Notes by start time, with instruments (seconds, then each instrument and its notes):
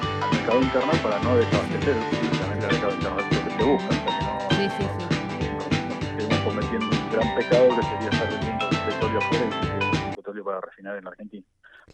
0.02 upright bass G1, steel-string acoustic guitar G2, clean electric guitar G2 D3 D5, kick, ride
0.20 clean electric guitar B4, muted upright bass stroke, ride
0.32 upright bass B1, clean electric guitar G2 E3 D5, steel-string acoustic guitar D3 G3 B3 G4, snare, ride
0.50 clean electric guitar G2 E3 B4, steel-string acoustic guitar B3 G4, muted upright bass stroke, ride
0.62 upright bass C2, clean electric guitar C3 G3 A4, steel-string acoustic guitar C3, kick, ride
0.80 clean electric guitar B4, muted upright bass stroke, ride
0.91 upright bass E2, clean electric guitar C3 A3 A4, steel-string acoustic guitar E3 G3 C4 E4, snare, ride
1.09 clean electric guitar C3 A3 G4, steel-string acoustic guitar C4 E4, muted upright bass stroke, ride
1.22 clean electric guitar G2 D3, steel-string acoustic guitar G2, upright bass G2, kick, ride
1.40 muted upright bass stroke, ride
1.51 upright bass E2, clean electric guitar G2 E3, steel-string acoustic guitar D3 G3 B3 G4, snare, ride
1.69 clean electric guitar G2 E3, steel-string acoustic guitar B3 G4, muted upright bass stroke, ride
1.81 upright bass F#2, steel-string acoustic guitar D3, clean electric guitar D3 A3, kick, ride
2.00 muted upright bass stroke, ride
2.10 upright bass A2, steel-string acoustic guitar D3 A3 D4 F#4, clean electric guitar D3 B3, snare
2.22 snare
2.29 clean electric guitar D3 B3, steel-string acoustic guitar D4 F#4, muted upright bass stroke, snare
2.41 steel-string acoustic guitar G2, upright bass G2, clean electric guitar G2 D3, kick, closed hi-hat
2.60 muted upright bass stroke, closed hi-hat
2.70 upright bass C2, clean electric guitar G2 E3 D5, steel-string acoustic guitar D3 G3 B3 G4, snare, closed hi-hat
2.89 clean electric guitar G2 E3 G4, steel-string acoustic guitar B3 G4, muted upright bass stroke, closed hi-hat
3.01 upright bass D2, clean electric guitar G2 D3, steel-string acoustic guitar D3, kick, closed hi-hat
3.19 clean electric guitar D5, muted upright bass stroke, closed hi-hat
3.30 upright bass C#2, clean electric guitar G2 E3, steel-string acoustic guitar D3 G3 B3 G4, kick, snare, closed hi-hat
3.49 clean electric guitar G2 E3, muted upright bass stroke, closed hi-hat
3.59 upright bass C2, clean electric guitar C3 G3 A#5, steel-string acoustic guitar C3, kick, closed hi-hat
3.78 clean electric guitar G5, muted upright bass stroke, closed hi-hat
3.90 upright bass D2, clean electric guitar C3 A3, steel-string acoustic guitar E3 G3 C4 E4, snare, closed hi-hat
4.08 clean electric guitar C3 A3 A#5, steel-string acoustic guitar C4 E4, muted upright bass stroke, snare, closed hi-hat
4.20 upright bass C2, steel-string acoustic guitar G2, clean electric guitar C3 G3, kick, closed hi-hat
4.40 muted upright bass stroke, closed hi-hat
4.50 upright bass A1, clean electric guitar C3 A3 G5, steel-string acoustic guitar E3 G3 C4 E4, kick, snare, closed hi-hat
4.68 clean electric guitar C3 A3, steel-string acoustic guitar C4 E4, muted upright bass stroke, closed hi-hat
4.80 upright bass G1, clean electric guitar G2 D3, steel-string acoustic guitar G2, kick, closed hi-hat
4.99 muted upright bass stroke, closed hi-hat
5.10 upright bass B1, clean electric guitar G2 E3, steel-string acoustic guitar D3 G3 B3 G4, snare, closed hi-hat
5.29 clean electric guitar G2 E3, steel-string acoustic guitar B3 G4, muted upright bass stroke, snare, closed hi-hat
5.40 upright bass D2, clean electric guitar G2 D3, steel-string acoustic guitar D3, kick, closed hi-hat
5.60 muted upright bass stroke, closed hi-hat
5.70 clean electric guitar G2 E3, upright bass A2, steel-string acoustic guitar D3 G3 B3 G4, kick, snare, closed hi-hat
5.89 clean electric guitar G2 E3, steel-string acoustic guitar B3 G4, muted upright bass stroke, closed hi-hat
6.01 clean electric guitar G2 D3, steel-string acoustic guitar G2, upright bass B2, kick, closed hi-hat
6.20 muted upright bass stroke, closed hi-hat
6.30 upright bass G2, clean electric guitar G2 E3 D5, steel-string acoustic guitar D3 G3 B3 G4, snare, closed hi-hat
6.49 clean electric guitar G2 E3 G4, steel-string acoustic guitar B3 G4, muted upright bass stroke, closed hi-hat
6.61 upright bass D2, clean electric guitar G2 D3, steel-string acoustic guitar D3, kick, closed hi-hat
6.80 clean electric guitar D5, muted upright bass stroke, closed hi-hat
6.91 upright bass B1, clean electric guitar G2 E3, steel-string acoustic guitar D3 G3 B3 G4, kick, snare, closed hi-hat
7.10 clean electric guitar G2 E3, steel-string acoustic guitar B3 G4, muted upright bass stroke, closed hi-hat
7.21 upright bass C2, clean electric guitar C3 G3 A#5, steel-string acoustic guitar C3, kick, closed hi-hat
7.40 clean electric guitar G5, muted upright bass stroke, closed hi-hat
7.52 upright bass A1, clean electric guitar C3 A3, steel-string acoustic guitar E3 G3 C4 E4, snare, closed hi-hat
7.70 clean electric guitar C3 A3 A#5, steel-string acoustic guitar C4 E4, muted upright bass stroke, closed hi-hat
7.82 upright bass G1, steel-string acoustic guitar G2, clean electric guitar C3 G3, kick, closed hi-hat
8.01 muted upright bass stroke, closed hi-hat
8.11 upright bass F#1, clean electric guitar C3 A3 G5, steel-string acoustic guitar E3 G3 C4 E4, kick, snare, closed hi-hat
8.30 clean electric guitar C3 A3, steel-string acoustic guitar C4 E4, muted upright bass stroke, closed hi-hat
8.41 upright bass E1, clean electric guitar C3 G3, steel-string acoustic guitar C3, kick, closed hi-hat
8.60 clean electric guitar E5, muted upright bass stroke, closed hi-hat
8.71 upright bass F#1, clean electric guitar C3 A3 E5, steel-string acoustic guitar E3 G3 C4 E4, snare, closed hi-hat
8.90 clean electric guitar C3 A3 C5, steel-string acoustic guitar C4 E4, muted upright bass stroke, snare, closed hi-hat
9.01 upright bass G1, steel-string acoustic guitar G2, clean electric guitar C3 G3 B4, kick, closed hi-hat
9.20 clean electric guitar B4, muted upright bass stroke, closed hi-hat
9.31 upright bass A1, clean electric guitar C3 A3, steel-string acoustic guitar E3 G3 C4 E4, kick, snare, closed hi-hat
9.50 clean electric guitar C3 A3 A4, steel-string acoustic guitar C4 E4, muted upright bass stroke, closed hi-hat
9.62 upright bass B1, steel-string acoustic guitar G2, clean electric guitar G2 D3, kick, closed hi-hat
9.81 clean electric guitar B4, muted upright bass stroke, closed hi-hat
9.92 upright bass C#2, clean electric guitar G2 E3, steel-string acoustic guitar D3 G3 B3 G4, snare, closed hi-hat
10.10 clean electric guitar G2 E3, steel-string acoustic guitar G4, muted upright bass stroke, closed hi-hat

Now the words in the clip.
al mercado interno para no desabastecer precisamente el mercado interno. Eso es lo que se busca. O sea que no, no, estemos cometiendo un gran pecado que sería estar vendiendo el petróleo afuera y nos quedemos sin petróleo para refinar en la Argentina.